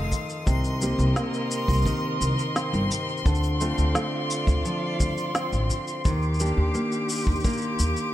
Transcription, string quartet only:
0.00 0.44 A4 medium
0.00 0.44 F5 medium
0.00 0.44 D#6 medium
0.47 3.23 A#4 medium
0.47 3.23 D#5 medium
0.47 6.01 C6 medium
3.26 6.02 F4 medium
3.26 6.02 D5 medium
6.05 8.14 G4 medium
6.05 8.14 D6 medium

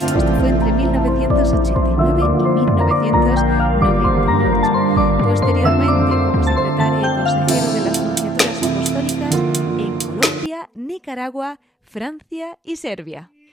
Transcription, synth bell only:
0.00 0.11 F5 medium
0.00 0.12 F6 medium
0.16 0.34 D5 medium
0.16 0.34 D6 loud
0.39 0.57 C5 medium
0.39 0.57 C6 medium
0.61 0.94 A#5 medium
0.61 0.95 A#6 medium
0.96 1.05 A5 medium
0.96 1.06 A6 medium
1.08 1.26 C5 medium
1.08 1.26 C6 medium
1.30 1.74 D5 medium
1.30 1.73 D6 medium
1.75 1.94 C5 medium
1.75 1.94 C6 medium
1.99 2.18 E5 medium
1.99 2.17 E6 loud
2.22 2.41 D5 medium
2.22 2.40 D6 medium
2.45 2.78 C5 medium
2.45 2.78 C6 medium
2.80 2.89 A#5 medium
2.80 2.89 A#6 medium
2.91 3.09 D5 medium
2.91 3.09 D6 medium
3.14 3.32 A#5 medium
3.14 3.32 A#6 medium
3.36 3.55 G5 medium
3.36 3.55 G6 medium
3.59 3.78 F5 medium
3.59 3.78 F6 medium
3.82 4.01 D5 medium
3.82 4.00 D6 loud
4.04 4.23 C5 medium
4.04 4.23 C6 medium
4.28 4.61 A#5 medium
4.28 4.61 A#6 medium
4.63 4.71 A5 medium
4.63 4.72 A6 medium
4.74 4.93 C5 medium
4.74 4.92 C6 medium
4.97 5.40 D5 medium
4.97 5.40 D6 medium
5.42 5.61 C5 medium
5.42 5.61 C6 medium
5.65 5.84 E5 medium
5.65 5.84 E6 loud
5.88 6.07 D5 medium
5.88 6.06 D6 medium
6.11 6.44 C5 medium
6.11 6.44 C6 medium
6.47 6.55 A5 medium
6.47 6.55 A6 medium
6.57 6.76 C5 medium
6.57 6.75 C6 medium
6.80 6.98 A5 medium
6.80 6.99 A6 medium
7.03 7.21 G5 medium
7.03 7.22 G6 medium
7.25 7.44 F5 medium
7.25 7.44 F6 medium

